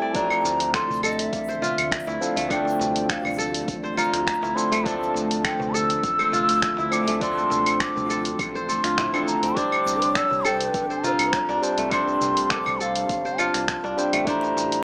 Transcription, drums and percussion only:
0.15 kick, open hi-hat, shaker
0.30 darbuka ka, claves, shaker
0.45 darbuka tek, shaker
0.60 open hi-hat, shaker
0.74 finger snap, kick, open hi-hat, shaker
0.90 darbuka tek, darbuka dum, shaker
1.03 claves, shaker
1.19 open hi-hat, shaker
1.33 kick, open hi-hat, shaker
1.49 darbuka ka, shaker
1.62 darbuka ka, darbuka tek, darbuka dum, shaker
1.78 open hi-hat, claves, shaker
1.92 finger snap, kick, open hi-hat, shaker
2.08 darbuka tek, shaker
2.22 shaker
2.37 open hi-hat, darbuka tek, shaker
2.50 kick, open hi-hat, claves, shaker
2.65 darbuka ka, shaker
2.80 darbuka tek, darbuka dum, shaker
2.96 open hi-hat, shaker
3.09 finger snap, kick, open hi-hat, shaker
3.24 darbuka tek, darbuka dum, claves, shaker
3.39 shaker
3.54 open hi-hat, shaker
3.67 kick, open hi-hat, darbuka ka, shaker
3.85 shaker
3.97 claves, shaker
4.14 finger snap, open hi-hat, shaker
4.27 finger snap, kick, open hi-hat, shaker
4.43 darbuka tek, shaker
4.57 darbuka tek, shaker
4.72 open hi-hat, darbuka tek, claves, shaker
4.86 kick, open hi-hat, shaker
5.01 darbuka ka, shaker
5.14 darbuka tek, shaker
5.31 open hi-hat, darbuka ka, shaker
5.45 finger snap, kick, open hi-hat, claves, shaker
5.60 darbuka tek, darbuka dum, shaker
5.75 shaker
5.90 open hi-hat, shaker
6.03 kick, open hi-hat, shaker
6.19 darbuka ka, claves, shaker
6.32 darbuka ka, darbuka tek, darbuka dum, shaker
6.49 open hi-hat, shaker
6.62 finger snap, kick, open hi-hat, shaker
6.77 darbuka tek, shaker
6.92 claves, shaker
7.08 open hi-hat, darbuka tek, shaker
7.21 kick, open hi-hat, shaker
7.38 darbuka ka, shaker
7.50 darbuka tek, darbuka dum, shaker
7.66 open hi-hat, claves, shaker
7.80 finger snap, kick, open hi-hat, shaker
7.96 darbuka tek, darbuka dum, shaker
8.10 shaker
8.25 open hi-hat, shaker
8.39 kick, open hi-hat, darbuka ka, claves, shaker
8.56 shaker
8.69 shaker
8.84 finger snap, open hi-hat, shaker
8.98 finger snap, kick, open hi-hat, shaker
9.14 darbuka tek, claves, shaker
9.27 darbuka tek, shaker
9.43 open hi-hat, darbuka tek, shaker
9.57 kick, open hi-hat, shaker
9.72 darbuka ka, claves, shaker
9.87 darbuka tek, shaker
10.02 open hi-hat, shaker
10.15 finger snap, kick, open hi-hat, shaker
10.31 darbuka tek, darbuka dum, shaker
10.45 claves, shaker
10.61 open hi-hat, shaker
10.74 kick, open hi-hat, shaker
10.90 darbuka ka, shaker
11.04 darbuka ka, darbuka tek, darbuka dum, shaker
11.19 open hi-hat, claves, shaker
11.33 finger snap, kick, open hi-hat, shaker
11.49 darbuka tek, shaker
11.63 shaker
11.78 open hi-hat, darbuka tek, shaker
11.91 kick, open hi-hat, claves, shaker
12.07 darbuka ka, shaker
12.21 darbuka tek, darbuka dum, shaker
12.37 open hi-hat, shaker
12.50 finger snap, kick, open hi-hat, shaker
12.66 darbuka tek, darbuka dum, claves, shaker
12.81 shaker
12.96 open hi-hat, shaker
13.09 kick, open hi-hat, shaker
13.26 shaker
13.38 claves, shaker
13.54 finger snap, open hi-hat, shaker
13.68 finger snap, kick, open hi-hat, shaker
13.84 darbuka tek, shaker
13.98 darbuka tek, shaker
14.13 open hi-hat, darbuka tek, claves, shaker
14.27 kick, open hi-hat, shaker
14.43 darbuka ka, shaker
14.57 darbuka tek, shaker
14.72 open hi-hat, shaker

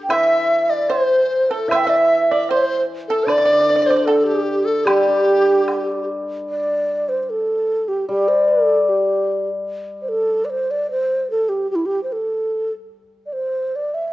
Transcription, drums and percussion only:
0.10 high woodblock
0.91 low woodblock
1.71 high woodblock
2.49 low woodblock
3.28 high woodblock
4.08 low woodblock
4.87 high woodblock
5.68 high woodblock, low woodblock

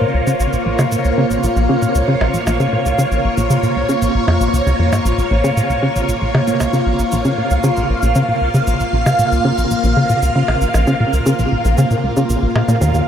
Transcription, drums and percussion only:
0.27 cabasa
0.40 cabasa
0.53 cabasa
0.79 cabasa, percussion blips
0.92 cabasa
1.05 cabasa
1.31 cabasa
1.43 cabasa
1.56 cabasa
1.82 cabasa
1.95 cabasa
2.21 percussion blips
2.34 cabasa
2.47 cabasa, percussion blips
2.60 cabasa
2.86 cabasa
2.99 cabasa
3.12 cabasa
3.38 cabasa
3.50 cabasa
3.63 cabasa
3.89 cabasa
4.02 cabasa
4.28 percussion blips
4.41 cabasa
4.54 cabasa
4.67 cabasa
4.93 cabasa, percussion blips
5.06 cabasa
5.19 cabasa
5.44 cabasa
5.57 cabasa
5.70 cabasa
5.96 cabasa
6.09 cabasa
6.35 percussion blips
6.47 cabasa
6.60 cabasa, percussion blips
6.73 cabasa
6.99 cabasa
7.12 cabasa
7.25 cabasa
7.50 cabasa
7.63 cabasa
7.77 cabasa
8.02 cabasa
8.15 cabasa
8.54 cabasa
8.67 cabasa
8.80 cabasa
9.06 cabasa, percussion blips
9.19 cabasa
9.32 cabasa
9.58 cabasa
9.71 cabasa
9.84 cabasa
10.10 cabasa
10.22 cabasa
10.48 percussion blips
10.61 cabasa
10.74 cabasa, percussion blips
10.87 cabasa
11.13 cabasa
11.26 cabasa
11.39 cabasa
11.65 cabasa
11.78 cabasa
11.91 cabasa
12.17 cabasa
12.30 cabasa
12.56 percussion blips
12.69 cabasa
12.82 cabasa
12.94 cabasa

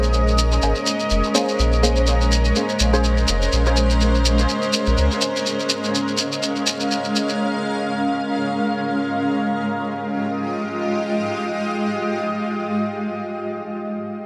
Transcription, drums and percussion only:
0.03 shekere
0.13 shekere
0.28 shekere
0.38 shekere
0.52 shekere
0.62 shekere
0.75 shekere
0.86 shekere
1.00 shekere
1.10 shekere
1.24 shekere
1.35 shekere
1.49 shekere
1.59 shekere
1.73 shekere
1.84 shekere
1.96 shekere
2.07 shekere
2.21 shekere
2.32 shekere
2.45 shekere
2.56 shekere
2.69 shekere
2.80 shekere
2.94 shekere
3.04 shekere
3.17 shekere
3.28 shekere
3.42 shekere
3.52 shekere
3.66 shekere
3.77 shekere
3.90 shekere
4.01 shekere
4.15 shekere
4.25 shekere
4.39 shekere
4.49 shekere
4.62 shekere
4.73 shekere
4.86 shekere
4.98 shekere
5.11 shekere
5.21 shekere
5.36 shekere
5.46 shekere
5.60 shekere
5.69 shekere
5.84 shekere
5.95 shekere
6.08 shekere
6.18 shekere
6.32 shekere
6.43 shekere
6.56 shekere
6.67 shekere
6.80 shekere
6.91 shekere
7.04 shekere
7.16 shekere
7.29 shekere

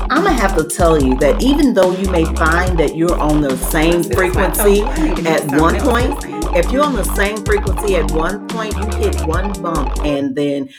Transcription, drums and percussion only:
0.17 snare, clap, closed hi-hat
0.38 closed hi-hat
0.49 closed hi-hat
0.59 closed hi-hat
0.70 closed hi-hat
0.79 kick, closed hi-hat
0.85 closed hi-hat
0.91 low woodblock
1.00 kick, closed hi-hat
1.11 low woodblock
1.21 closed hi-hat
1.42 closed hi-hat
1.53 low woodblock
1.63 closed hi-hat
1.84 snare, clap, closed hi-hat
2.04 closed hi-hat
2.16 closed hi-hat, low woodblock
2.25 closed hi-hat
2.37 closed hi-hat
2.46 closed hi-hat
2.52 closed hi-hat
2.57 low woodblock
2.67 kick, closed hi-hat
2.78 low woodblock
2.88 closed hi-hat
3.09 closed hi-hat
3.20 low woodblock
3.29 closed hi-hat
3.50 snare, clap, closed hi-hat
3.71 closed hi-hat
3.82 closed hi-hat
3.92 closed hi-hat
4.03 closed hi-hat
4.13 kick, closed hi-hat
4.18 closed hi-hat
4.24 low woodblock
4.34 kick, closed hi-hat
4.45 low woodblock
4.54 closed hi-hat
4.75 closed hi-hat
4.87 low woodblock
4.96 snare, closed hi-hat
5.17 snare, clap, closed hi-hat
5.38 closed hi-hat
5.49 closed hi-hat, low woodblock
5.59 closed hi-hat
5.70 closed hi-hat
5.79 closed hi-hat
5.85 closed hi-hat
5.91 low woodblock
6.00 kick, closed hi-hat
6.12 low woodblock
6.21 closed hi-hat
6.42 closed hi-hat
6.53 low woodblock
6.63 closed hi-hat
6.84 snare, clap, closed hi-hat
7.04 closed hi-hat
7.16 closed hi-hat
7.25 closed hi-hat
7.37 closed hi-hat
7.46 kick, closed hi-hat
7.52 closed hi-hat
7.57 low woodblock
7.67 kick, closed hi-hat
7.78 low woodblock
7.88 closed hi-hat
8.09 closed hi-hat
8.20 low woodblock
8.29 closed hi-hat
8.50 snare, clap, closed hi-hat
8.71 closed hi-hat
8.82 closed hi-hat, low woodblock
8.92 closed hi-hat
9.03 closed hi-hat
9.13 closed hi-hat
9.18 closed hi-hat
9.24 low woodblock
9.34 kick, closed hi-hat
9.45 low woodblock
9.54 closed hi-hat
9.75 closed hi-hat
9.86 low woodblock
9.96 closed hi-hat

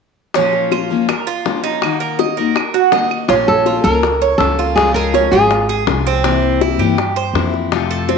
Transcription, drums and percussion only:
0.34 high bongo
0.53 high bongo
0.72 high bongo, claves
0.90 high bongo
1.09 high bongo, claves
1.46 high bongo, low bongo
1.64 high bongo
1.82 high bongo, claves
2.19 high bongo
2.37 high bongo
2.56 high bongo, claves
2.74 high bongo
2.92 high bongo, low bongo
3.10 high bongo, claves
3.29 high bongo
3.47 high bongo
3.66 high bongo
3.85 high bongo
4.03 high bongo
4.40 high bongo, low bongo
4.60 high bongo
4.78 high bongo
5.14 high bongo
5.33 high bongo
5.51 high bongo
5.69 high bongo
5.87 high bongo, low bongo
6.06 high bongo
6.24 high bongo
6.43 high bongo
6.61 high bongo
6.80 high bongo
6.98 high bongo
7.35 high bongo, low bongo
7.54 high bongo
7.72 high bongo
8.09 high bongo

